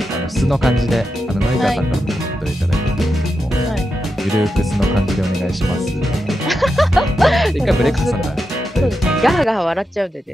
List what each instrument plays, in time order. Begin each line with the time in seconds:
0.09 clean electric guitar F#3 B3 D#4, closed hi-hat
0.24 muted clean electric guitar stroke, high conga
0.35 fingered electric bass F#1, clean electric guitar F#3, reed electric piano B3 F#4 A#4, muted clean electric guitar stroke, kick, snare, closed hi-hat, high conga, low conga, claves
0.50 fingered electric bass G#1, muted clean electric guitar stroke, closed hi-hat
0.61 fingered electric bass G#1, clean electric guitar G#3 B3 D#4, reed electric piano B3 F#4 A#4, muted clean electric guitar stroke, kick, closed hi-hat
0.76 kick, closed hi-hat, high conga, claves
0.88 fingered electric bass G#1, clean electric guitar F#3, muted clean electric guitar stroke, snare, closed hi-hat, high conga, low conga
1.02 clean electric guitar B3 D#4, closed hi-hat
1.14 reed electric piano B3 F#4 A#4, muted clean electric guitar stroke, muted fingered electric bass stroke, closed hi-hat, high conga, claves
1.28 fingered electric bass G#1, clean electric guitar G#3, muted clean electric guitar stroke, closed hi-hat, high conga
1.40 clean electric guitar F#3 B3 D#4, reed electric piano F#4 C#5, kick, open hi-hat, high conga, low conga
1.54 clean electric guitar F#3, reed electric piano B3 F#4 A#4, muted clean electric guitar stroke
1.67 fingered electric bass G#1, closed hi-hat, high conga, claves
1.81 fingered electric bass B1, clean electric guitar C#3 B3 D#4
1.93 fingered electric bass G#2, muted clean electric guitar stroke, closed hi-hat, high conga, low conga
2.07 clean electric guitar D#3, snare, claves
2.19 clean electric guitar D#3 F#3 D#4, closed hi-hat
2.33 fingered electric bass G#1, muted clean electric guitar stroke
2.46 muted clean electric guitar stroke, open hi-hat, high conga, low conga, claves
2.61 fingered electric bass F2, muted clean electric guitar stroke, closed hi-hat
2.71 fingered electric bass G#2, clean electric guitar D#3 F#3 B3 D#4, kick, snare, closed hi-hat
2.86 clean electric guitar C#3, kick, closed hi-hat, high conga, claves
2.97 fingered electric bass D#2, clean electric guitar D#3, reed electric piano B3 F#4 A#4, muted clean electric guitar stroke, snare, closed hi-hat, high conga, low conga
3.12 clean electric guitar F#3 D#4, muted clean electric guitar stroke, snare, closed hi-hat
3.24 clean electric guitar F3, muted clean electric guitar stroke, closed hi-hat, high conga, claves
3.39 fingered electric bass B1, muted clean electric guitar stroke, closed hi-hat, high conga
3.50 clean electric guitar F#3 B3 D#4, reed electric piano B3 F#4 A#4 D#5, kick, open hi-hat, high conga, low conga
3.66 reed electric piano F5, muted clean electric guitar stroke, closed hi-hat
3.77 fingered electric bass G#1, clean electric guitar D#3, reed electric piano F#5, kick, closed hi-hat, claves
3.91 fingered electric bass G#1, clean electric guitar D#3 B3 D#4
4.03 muted clean electric guitar stroke, snare, closed hi-hat, high conga
4.18 snare, closed hi-hat, claves
4.29 clean electric guitar B3 D#4, reed electric piano G#5, closed hi-hat
4.44 muted clean electric guitar stroke, snare, high conga
4.55 fingered electric bass F#1, clean electric guitar F#3, reed electric piano B3 F#4 B4, muted clean electric guitar stroke, kick, closed hi-hat, high conga, low conga, claves
4.70 fingered electric bass G#1, muted clean electric guitar stroke, snare, closed hi-hat
4.81 fingered electric bass G#1, clean electric guitar F#3 G#3 B3 D#4, reed electric piano B3 F#4 A#4, kick, snare, closed hi-hat
4.97 kick, closed hi-hat, high conga, claves
5.08 fingered electric bass G#1, clean electric guitar F#3, muted clean electric guitar stroke, snare, closed hi-hat, high conga, low conga
5.23 clean electric guitar B3 D#4, snare, closed hi-hat
5.34 reed electric piano B3 F#4 A#4, muted clean electric guitar stroke, muted fingered electric bass stroke, closed hi-hat, high conga, claves
5.49 fingered electric bass G#1, muted clean electric guitar stroke, closed hi-hat, high conga
5.61 clean electric guitar F#3 B3, reed electric piano F#4 A#4, kick, open hi-hat, low conga
5.73 clean electric guitar F#3, reed electric piano B3 F#4 A#4, muted clean electric guitar stroke
5.87 fingered electric bass G#1, closed hi-hat, high conga, claves
6.01 fingered electric bass B1, clean electric guitar C#3 B3 D#4, snare
6.13 fingered electric bass G#2, muted clean electric guitar stroke, snare, closed hi-hat, high conga
6.27 clean electric guitar D#3, snare, claves
6.40 clean electric guitar D#3 F#3 B3 D#4, closed hi-hat
6.54 fingered electric bass G#1, muted clean electric guitar stroke, high conga
6.66 clean electric guitar C#3, muted clean electric guitar stroke, open hi-hat, high conga, low conga, claves
6.79 fingered electric bass F2, muted clean electric guitar stroke, closed hi-hat
6.92 fingered electric bass G#2, clean electric guitar F#3 B3 D#4, muted clean electric guitar stroke, kick, closed hi-hat
7.06 clean electric guitar C#3, kick, closed hi-hat, claves
7.18 fingered electric bass D#2, clean electric guitar D#3, reed electric piano B3 F#4 A#4, muted clean electric guitar stroke, snare, closed hi-hat, high conga, low conga
7.33 clean electric guitar F#3 B3 D#4, closed hi-hat
7.44 muted clean electric guitar stroke, closed hi-hat, high conga, claves
7.59 fingered electric bass B1, muted clean electric guitar stroke, closed hi-hat, high conga
7.70 clean electric guitar F#3 B3 D#4, reed electric piano B3 F#4 A#4 F#5, kick, snare, open hi-hat, high conga, low conga
7.85 muted clean electric guitar stroke, closed hi-hat
7.97 fingered electric bass G#1, clean electric guitar D#3, reed electric piano G#5, kick, closed hi-hat, claves
8.11 fingered electric bass G#1, clean electric guitar D#3 B3 D#4
8.23 reed electric piano F#5, muted clean electric guitar stroke, closed hi-hat, high conga, low conga
8.37 snare, closed hi-hat, claves
8.50 clean electric guitar F#3 B3 D#4, reed electric piano D#5, snare, closed hi-hat
8.64 muted clean electric guitar stroke, snare
8.75 fingered electric bass F#1, clean electric guitar F#3, reed electric piano B3 F#4 A#4 B4, muted clean electric guitar stroke, kick, closed hi-hat, high conga, low conga, claves
8.90 fingered electric bass G#1, muted clean electric guitar stroke, snare, closed hi-hat
9.02 fingered electric bass G#1, clean electric guitar F#3 B3 D#4, alto saxophone D#4, tenor saxophone D#4, kick, closed hi-hat
9.16 snare, claves
9.28 fingered electric bass G#1, clean electric guitar D#3, tenor saxophone F#4, muted clean electric guitar stroke, snare, closed hi-hat, high conga, low conga
9.32 alto saxophone F#4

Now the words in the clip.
あの素の感じで、あののりかわさんからもコメントでいただいてるんですけれども、はい。ゆるーく素の感じでお願いします。あそうですねって一回ブレイク挟んだらね、そうでね。ガハガハ笑っちゃうんでね。